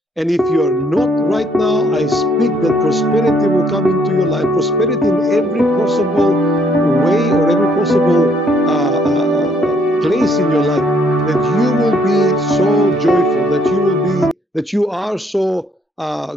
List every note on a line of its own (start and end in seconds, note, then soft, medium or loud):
0.39 4.97 D3 medium
0.39 4.97 A3 medium
0.39 0.76 F#4 medium
0.39 4.97 F#4 medium
0.39 14.20 D5 medium
0.97 1.34 D4 medium
1.55 1.92 F#4 medium
2.12 2.49 F#4 medium
2.69 3.07 F#4 medium
3.27 3.64 D4 medium
3.85 4.22 F#4 medium
4.44 4.80 F#4 medium
5.00 9.58 E3 medium
5.00 9.58 B3 medium
5.00 5.38 D4 medium
5.00 9.58 G4 medium
5.59 5.96 B3 medium
6.17 6.54 D4 medium
6.75 7.11 D4 medium
7.32 7.69 D4 medium
7.90 8.27 B3 medium
8.47 8.84 D4 medium
9.05 9.42 D4 medium
9.62 14.20 D3 medium
9.62 14.20 A3 medium
9.62 14.20 F#4 medium
9.62 10.00 F#4 medium
10.21 10.58 D4 medium
10.77 11.14 F#4 medium
11.35 11.72 F#4 medium
11.93 12.30 F#4 medium
12.50 12.87 D4 medium
13.08 13.45 F#4 medium
13.66 14.03 F#4 medium
14.22 14.31 C3 medium
14.22 14.31 G3 medium
14.22 14.31 E4 medium
14.22 14.31 C5 medium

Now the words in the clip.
And if you are not right now, I speak that prosperity will come into your life, prosperity in every possible way or every possible uh, uh, uh, place in your life, that you will be so joyful, that you will be, that you are so uh,